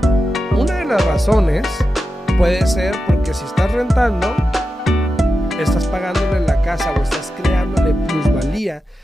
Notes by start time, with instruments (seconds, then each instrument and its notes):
0.03 808-style bass F#1, harmonium C#3 F#3 A#3, synth stab F#3 A#3 C#4 F#4, synth pluck E5, kick, closed hi-hat
0.35 clean electric guitar F#4 A#4 C#5, closed hi-hat
0.51 808-style bass A#1, synth stab F#3 A#3 C#4 F#4, synth pluck D5
0.67 closed hi-hat
0.99 808-style bass A#1, clean electric guitar F#4 A#4 C#5, synth pluck D5, snare, clap, closed hi-hat
1.16 kick
1.32 808-style bass G#1, synth pluck E5, kick, closed hi-hat
1.64 clean electric guitar F#4 A#4 C#5, synth pluck F#5, snare, closed hi-hat
1.80 808-style bass F#1, cross-stick
1.96 snare, clap, closed hi-hat
2.28 808-style bass G#1, synth stab F#3 A#3 C#4 F#4, clean electric guitar F#4 A#4 C#5, kick, closed hi-hat
2.61 808-style bass B1, synth stab A3 B3 D4 F#4, harmonium A3 B3 D4, synth pluck E5, kick, closed hi-hat
2.93 clean electric guitar F#4 A4 D5, closed hi-hat
3.09 808-style bass C2, synth stab A3 B3 D4 F#4, synth pluck D5, kick
3.25 closed hi-hat
3.57 808-style bass C2, clean electric guitar F#4 A4 D5, synth pluck D5, kick, closed hi-hat
3.90 808-style bass B1, synth pluck E5, kick, closed hi-hat
4.22 clean electric guitar F#4 A4 D5, synth pluck F#5, snare, closed hi-hat
4.38 808-style bass A1, kick
4.54 synth pluck F#5, snare, clap, closed hi-hat
4.86 808-style bass D2, synth stab A3 B3 D4 F#4, clean electric guitar F#4 A4 D5, closed hi-hat
5.19 808-style bass E1, harmonium E3 G4, synth stab G3 B3 D4 E4, synth pluck E5, kick, closed hi-hat
5.51 clean electric guitar E4 G4 D5, closed hi-hat
5.67 808-style bass G1, synth stab G3 B3 D4 E4, synth pluck D5
5.83 closed hi-hat
6.15 808-style bass G1, clean electric guitar E4 G4 D5, synth pluck D5, snare, clap, closed hi-hat
6.32 kick
6.48 808-style bass F#1, synth pluck E5, kick, closed hi-hat
6.80 clean electric guitar E4 G4 D5, synth pluck G5, snare, closed hi-hat
6.96 808-style bass E1, cross-stick
7.12 snare, clap, closed hi-hat
7.44 808-style bass F#1, synth stab G3 B3 D4 E4, clean electric guitar E4 G4 D5, kick, closed hi-hat
7.77 808-style bass E1, synth stab G3 B3 D4 E4, synth pluck E5, kick, closed hi-hat
8.09 clean electric guitar E4 G4 D5, closed hi-hat
8.25 808-style bass G1, synth stab G3 B3 D4 E4, synth pluck D5, kick
8.42 closed hi-hat